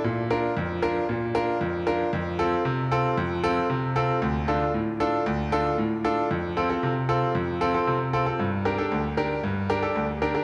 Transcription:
<<
  \new Staff \with { instrumentName = "Grand piano" } { \time 4/4 \key f \major \tempo 4 = 115 r8 <d' f' bes'>8 r8 <d' f' bes'>8 r8 <d' f' bes'>8 r8 <d' f' bes'>8 | r8 <c' f' a'>8 r8 <c' f' a'>8 r8 <c' f' a'>8 r8 <c' f' a'>8 | r8 <d' f' a'>8 r8 <d' f' a'>8 r8 <d' f' a'>8 r8 <d' f' a'>8 | r8 <c' f' a'>16 <c' f' a'>8 r16 <c' f' a'>8 r8 <c' f' a'>16 <c' f' a'>8 r16 <c' f' a'>16 <c' f' a'>16 |
r8 <d' g' bes'>16 <d' g' a'>8 r16 <d' g' bes'>8 r8 <d' g' bes'>16 <d' g' a'>8 r16 <d' g' bes'>16 <d' g' bes'>16 | }
  \new Staff \with { instrumentName = "Grand piano" } { \clef bass \time 4/4 \key f \major bes,4 f,4 bes,4 f,4 | f,4 c4 f,4 c4 | d,4 a,4 d,4 a,4 | f,4 c4 f,4 c4 |
g,4 d,4 g,4 d,4 | }
>>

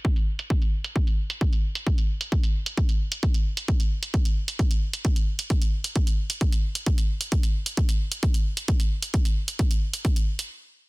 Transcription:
\new DrumStaff \with { instrumentName = "Drums" } \drummode { \time 4/4 \tempo 4 = 132 <hh bd>16 hh8 hh16 <hh bd>16 hh8 hh16 <hh bd>16 hh8 hh16 <hh bd>16 hh8 hh16 | <hh bd>16 hh8 hh16 <hh bd>16 hh8 hh16 <hh bd>16 hh8 hh16 <hh bd>16 hh8 hh16 | <hh bd>16 hh8 hh16 <hh bd>16 hh8 hh16 <hh bd>16 hh8 hh16 <hh bd>16 hh8 hh16 | <hh bd>16 hh8 hh16 <hh bd>16 hh8 hh16 <hh bd>16 hh8 hh16 <hh bd>16 hh8 hh16 |
<hh bd>16 hh8 hh16 <hh bd>16 hh8 hh16 <hh bd>16 hh8 hh16 <hh bd>16 hh8 hh16 | <hh bd>16 hh8 hh16 <hh bd>16 hh8 hh16 <hh bd>16 hh8 hh16 r4 | }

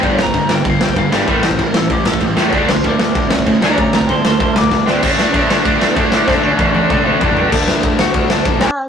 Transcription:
<<
  \new Staff \with { instrumentName = "Lead electric guitar" } { \time 4/4 \key d \mixolydian \tempo 4 = 192 r8 bes''4 g''8 f''8 g''8 f''8 d''8 | bes'8 c''8 bes'8 a'8 g'8 a'8 g'8 f'8 | d'8 f'8 d'8 d'4 r4 <d'' bes''>8 | <d'' bes''>8 <d'' bes''>8 <a'' c'''>8 <a'' c'''>8 <a'' c'''>8 d'''4 r8 |
r1 | r1 | <d' d''>4. <fis' fis''>4 <d' d''>4. | }
  \new Staff \with { instrumentName = "Distorted electric guitar" } { \clef bass \time 4/4 \key d \mixolydian <g, d g>8 <g, d>8 <g, d>8 <g, d>8 <g, d>8 <g, d>8 <g, d>8 <g, d g>8 | <a, e a>8 <a, e>8 <a, e>8 <a, e>8 <a, e>8 <a, e>8 <a, e>8 <a, e a>8 | <d a d'>8 <d a>8 <d a>8 <d a>8 <d a>8 <d a>8 <d a>8 <d a d'>8 | <d a>8 <d a>8 <d a>8 <d a>8 <d a>8 <d a>8 <d a>8 <d a d'>8 |
<d a d'>8 <d a d'>8 <d a d'>8 <d a d'>8 <d a d'>8 <d a d'>8 <d a d'>8 <d a d'>8 | <d a d'>8 <d a d'>8 <d a d'>8 <d a d'>8 <d a d'>8 <d a d'>8 <d a d'>8 <d a d'>8 | r1 | }
  \new Staff \with { instrumentName = "Overdriven electric guitar" } { \clef bass \time 4/4 \key d \mixolydian <g, d g>8 <g, d>8 <g, d>8 <g, d>8 <g, d>8 <g, d>8 <g, d>8 <g, d g>8 | <a, e a>8 <a, e>8 <a, e>8 <a, e>8 <a, e>8 <a, e>8 <a, e>8 <a, e a>8 | <d a d'>8 <d a>8 <d a>8 <d a>8 <d a>8 <d a>8 <d a>8 <d a d'>8 | <d a>8 <d a>8 <d a>8 <d a>8 <d a>8 <d a>8 <d a>8 <d a d'>8 |
<d a d'>8 <d a d'>8 <d a d'>8 <d a d'>8 <d a d'>8 <d a d'>8 <d a d'>8 <d a d'>8 | <d a d'>8 <d a d'>8 <d a d'>8 <d a d'>8 <d a d'>8 <d a d'>8 <d a d'>8 <d a d'>8 | <d a d'>2 <d a d'>4. <c g c'>8 | }
  \new Staff \with { instrumentName = "Picked electric bass" } { \clef bass \time 4/4 \key d \mixolydian g,,8 g,,8 g,,8 g,,8 g,,4 g,,8 aes,,8 | a,,8 a,,8 a,,8 a,,8 a,,8 a,,8 a,,8 e,8 | d,8 d,8 d,8 d,8 d,4 d,8 d,8 | d,8 d,8 d,8 d,8 d,8 d,8 d,8 d,8 |
d,4 d,8 d,8 d,8 a,,8 d,8 a,8 | d,8 d,8 d,4 d,8 d,8 a,,4 | d,8 d,8 d,8 d,8 d,8 d,8 b,,8 c,8 | }
  \new DrumStaff \with { instrumentName = "Drums" } \drummode { \time 4/4 <cymc bd>8 sn16 bd16 <cymc bd>8 sn8 <cymc bd>8 sn16 bd16 <cymc bd>8 sn8 | <cymc bd>8 sn16 bd16 <cymc bd>8 sn8 <cymc bd>8 sn16 bd16 <cymc bd>8 sn8 | <cymc bd>8 sn16 bd16 <cymc bd>8 sn8 <cymc bd>8 sn16 bd16 <cymc bd>8 sn8 | <cymc bd>8 sn16 bd16 <cymc bd>8 sn8 <cymc bd>8 sn16 bd16 <bd sn>8 sn8 |
<cymc bd>8 sn8 <cymc bd>8 sn8 <cymc bd>8 sn8 <cymc bd>8 sn8 | <bd sn>4 <bd tommh>8 tommh8 <bd toml>4 <bd tomfh>8 tomfh8 | <cymc bd>8 sn8 <bd cymr>8 sn8 <bd cymr>8 sn8 <bd cymr>8 sn8 | }
>>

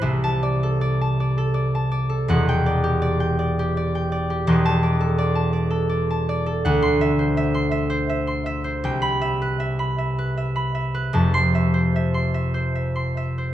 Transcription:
<<
  \new Staff \with { instrumentName = "Harp" } { \time 3/4 \key c \major \tempo 4 = 80 << { r16 a''2~ a''8. | r16 g''2~ g''8.~ | g''16 a''2~ a''8.~ | a''16 c'''2~ c'''8.~ |
c'''16 b''2~ b''8. | r16 c'''2~ c'''8. | } \\ { <c'' e'' a''>8 d''16 a'16 d''16 a''16 d''16 a'16 d''16 a''16 d''16 a'16 | fis''8 d''16 g'16 d''16 g''16 d''16 g'16 d''16 g''16 d''16 g'16 | g''8 d''16 a'16 d''16 a''16 d''16 a'16 d''16 a''16 d''16 a'16 | fis''8 e''16 c''16 e''16 c'''16 e''16 c''16 e''16 c'''16 e''16 c''16 |
g''8 e''16 b'16 e''16 b''16 e''16 b'16 e''16 b''16 e''16 b'16 | a''8 e''16 c''16 e''16 c'''16 e''16 c''16 e''16 c'''16 e''16 c''16 | } >> }
  \new Staff \with { instrumentName = "Harp" } { \clef bass \time 3/4 \key c \major <c, c>2. | <e,, e,>2. | <e,, e,>2. | d,2. |
c,2. | <f,, f,>2. | }
>>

